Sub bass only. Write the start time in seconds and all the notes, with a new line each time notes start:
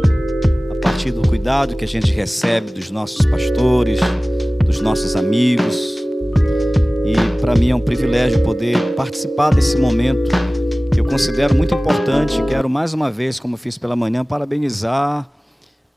0.04 F1
1.63 E1
3.21 B1
4.78 E1
6.20 G#1
6.36 A1
7.94 F#1
9.52 B1
11.10 E1
11.51 G1
12.12 E1
12.29 G1